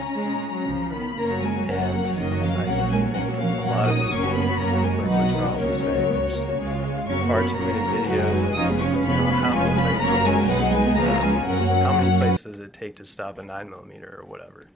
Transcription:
Already playing: C#4 A#5
0.14 G#3
0.54 F#3
0.66 C#2 C#3 F3
0.92 D#3 B3 B5
1.17 F#1 A#3 C#4 A#4 A#5
1.30 F#3 A#3 F#4 C#5
1.42 G#3 A#3 C#4 A#4 G#5
1.55 F#3 A#3 F#4 C#5
1.68 F#1 F#3 A#3 C#4 A#4 F#5
1.81 F#3 A#3 F#4 C#5
1.94 A#3 C#4 A#4
2.06 F#3 A#3 F#4 C#5
2.17 F#1 D#3 A#3 C#4 A#4 D#5
2.31 F#3 A#3 F#4 C#5
2.42 F3 A#3 C#4 A#4 F5
2.56 F#3 A#3 F#4 C#5
2.67 A#1 F#3 A#3 C#4 A#4 F#5
2.79 F#3 A#3 F#4 C#5
2.91 G#3 A#3 C#4 A#4 G#5
3.04 F#3 A#3 F#4 C#5
3.15 A#1 F#3 A#3 C#4 A#4 F#5
3.28 F#3 A#3 F#4 C#5
3.39 F3 A#3 C#4 A#4 F5
3.51 F#3 A#3 F#4 C#5
3.62 A#1 F#3 A#3 C#4 A#4 F#5
3.75 F#3 A#3 F#4 C#5
3.87 A#3 C#4 D#4 A#4 D#6
4.00 F#3 A#3 F#4 C#5
4.12 F#1 A#3 C#4 A#4 C#6
4.23 F#3 A#3 F#4 C#5
4.35 A#3 B3 C#4 A#4 B5
4.48 F#3 A#3 F#4 C#5
4.59 F#1 A#3 C#4 A#4 A#5
4.71 F#3 A#3 F#4 C#5
4.82 G#3 A#3 C#4 A#4 G#5
4.94 F#3 A#3 F#4 C#5
5.06 B1 D#3 F#3 D#4 B4 F#5
5.19 F#3 B3 F#4 D#5
5.32 D#3 D#4 B4
5.45 F#3 B3 F#4 D#5
5.57 C#2 C#3 A#3 C#4 A#4 C#5
5.70 F#3 A#3 F#4 C#5
5.83 A#3 C#4 A#4
5.95 F#3 A#3 F#4 C#5
6.07 C#2 B3 A#4
6.20 F#4 C#5
6.34 A#3 A#4
6.48 F#4 C#5
6.59 C#2 G#3 G#4 C#5
6.72 F4 F5
6.84 G#4 C#5
6.97 F4 F5
7.08 F#1 F#3 C#4 A#4 C#5 C#6
7.22 A#3 F#4 A#4
7.33 F#3 B3 C#4 A#4 C#5 B5
7.46 A#3 F#4 A#4
7.56 F#1 F#3 A#3 C#4 A#4 C#5 A#5
7.71 A#3 F#4 A#4
7.84 F#3 C#4 A#4 C#5
7.95 A#3 F#4 A#4
8.06 F#1 F#3 D#4 F#4 B4 F#5
8.19 G#3 F#4 G#4 D#5
8.29 F#3 G#3 D#4 F#4 B4 G#5
8.45 G#3 F#4 G#4 D#5
8.54 F1 F3 C#4 D#4 F4 C#5 D#6
8.69 G#3 B3 G#4 B4
8.80 F3 C#4 F4 C#5 C#6
8.93 G#3 B3 G#4 B4
9.05 F1 F3 B3 C#4 F4 C#5 B5
9.19 G#3 B3 G#4 B4
9.29 F3 C#4 F4 C#5
9.43 G#3 B3 G#4 B4
9.53 F1 F3 G#3 C#4 F4 C#5 G#5
9.67 G#3 B3 G#4 B4
9.78 F3 B3 C#4 F4 C#5 B5
9.91 G#3 B3 G#4 B4
10.02 F#1 F#3 A#3 C#4 A#4 C#5 A#5
10.15 A#3 F#4 A#4
10.25 F#3 G#3 C#4 A#4 C#5 G#5
10.37 A#3 F#4 A#4
10.48 B1 F#3 G#3 D#4 B4 F#5
10.61 B3 G#4 D#5
10.72 G#3 D#4 B4 G#5
10.85 B3 G#4 D#5
10.96 C#2 F3 A#3 C#4 G#4 B4 A#5
11.10 G#3 B3 F4 C#5
11.22 F3 G#3 C#4 G#4 B4 G#5
11.34 G#3 B3 F4 C#5
11.47 F#2 F#3 C#4 A#4 F#5
11.60 A#3 F#4 C#5
11.71 F#3 C#4 A#4
11.86 A#3 F#4 C#5
11.98 F#2 F#3 C#4 C#5
12.10 A#3
12.23 F#3 C#4 B4

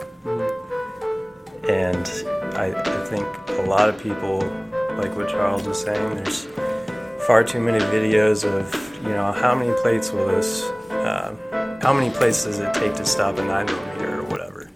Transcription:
0.25 A4
0.39 C5
0.70 B4
1.01 A4
1.62 A4
1.93 E1 G3 B3 E4 B4, kick, closed hi-hat
2.25 D5
2.41 E1 G3 B3 E4 B4
2.55 cross-stick, closed hi-hat
2.73 E5
2.86 G1 G3 B3 E4 B4 D5, snare, clap
3.17 B4, kick, closed hi-hat
3.48 G3 B3 E4 B4, snare
3.66 kick
3.79 cross-stick, snare, clap, closed hi-hat
4.09 G1 G3 B3 E4 B4
4.40 A1 A3 C4 E4 B4, kick, closed hi-hat
4.72 C5
4.89 A1 A3 C4 E4 B4
5.02 cross-stick, closed hi-hat
5.20 D5
5.33 B1 A3 C4 E4 B4 C5
5.64 A4, closed hi-hat
5.95 A3 C4 E4 A4 B4, snare
6.13 kick
6.26 cross-stick, snare, clap, closed hi-hat
6.57 F#1 A3 C4 E4 B4 C5, kick
6.88 E1 G3 B3 E4 B4, kick, closed hi-hat
7.19 D5
7.36 E1 G3 B3 E4 B4
7.50 cross-stick, closed hi-hat
7.67 E5
7.80 G1 G3 B3 E4 B4 D5, snare, clap
8.11 B4, kick, closed hi-hat
8.42 G3 B3 E4 B4, snare
8.60 kick
8.73 cross-stick, snare, clap, closed hi-hat
9.04 G1 G3 B3 E4 B4
9.35 A3 C4 E4 B4
9.67 C5
9.83 A3 C4 E4 B4
10.15 C5
10.28 A3 C4 E4 A4 B4
10.60 B4
10.90 A3 C4 E4 B4 C5
11.52 A3 C4 E4 B4 E5
11.83 A1 A3 C4 E4 A4 C5 E5, kick, closed hi-hat, crash, impact
12.14 D5, closed hi-hat
12.31 A1 A3 C4 E4 C5, kick
12.45 closed hi-hat
12.62 E5
12.75 C2 A3 C4 E4 C5 D5, snare, clap, closed hi-hat
13.06 D2 D3 F#3 A3 D4 F#4 A4 C5, kick, closed hi-hat
13.37 F#3 A3 D4 A4 B4, snare, closed hi-hat
13.69 cross-stick, snare, clap, closed hi-hat
13.99 G1 F#3 A3 D4 A4, closed hi-hat
14.30 A1 E3 A3 C4 A4 C5 E5, kick, closed hi-hat

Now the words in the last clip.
Mm-hmm. And I, I think a lot of people, like what Charles was saying, there's far too many videos of, you know, how many plates will this, um, how many plates does it take to stop a 9 millimeter or whatever.